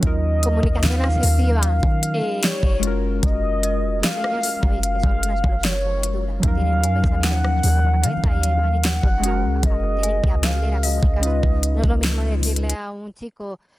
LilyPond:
<<
  \new Staff \with { instrumentName = "Celesta" } { \time 4/4 \key ees \minor \tempo 4 = 75 r2 f''2 | r8 ees''2.~ ees''8 | r8 aes''2.~ aes''8 | r8 aes''4 f''4 r4. | }
  \new Staff \with { instrumentName = "Soft synth lead" } { \time 4/4 \key ees \minor ees''4 f''4 f''4 des''8. r16 | ees''4 f''4 f''4 des''8. r16 | f''4 ges''4 f''4 ges''4 | ees''4 f''8 ees''2 r8 | }
  \new Staff \with { instrumentName = "Synth keys" } { \time 4/4 \key ees \minor <ges des' ees' f' bes'>2.~ <ges des' ees' f' bes'>8 <aes des' f' ges' bes'>8~ | <aes des' f' ges' bes'>2.~ <aes des' f' ges' bes'>8 r8 | <f ges des' ees' bes'>2.~ <f ges des' ees' bes'>8 <aes des' ges' aes' bes'>8~ | <aes des' ges' aes' bes'>2 <aes des' ees' f' ces''>2 | }
  \new Staff \with { instrumentName = "808-style bass" } { \clef bass \time 4/4 \key ees \minor ees,8. ees,8. ees,8. ees8 r8 ges,,8. | ges,,8. f,,16 r8. ges,,8 ges,,8 ges,,4~ ges,,16 | ees,8 ges,16 ees,8. ees,8 ees16 ees,4 ges,,8 des,16 | ges,,8. des,4 des,8 des,8 des,4~ des,16 | }
  \new DrumStaff \with { instrumentName = "Drums" } \drummode { \time 4/4 <hh bd>8 hh16 bd16 <hh sn>16 ss16 hho8 hh16 bd16 hh8 <hh sn>16 bd16 hh8 | <hh bd>8 hh8 <hh sn>16 ss16 hho16 bd16 hh16 bd16 hh16 bd16 <hh sn>8 hh8 | <hh bd>8 hh16 bd16 <hh sn>16 ss16 hho8 hh16 bd16 hh8 <hh sn>16 bd16 hh8 | <hh bd>8 hh16 bd16 <hh sn>8 hho16 bd16 hh16 bd16 hh16 bd16 \tuplet 3/2 { <hh sn>16 r16 r16 <hh hho>16 hh16 hh16 } | }
>>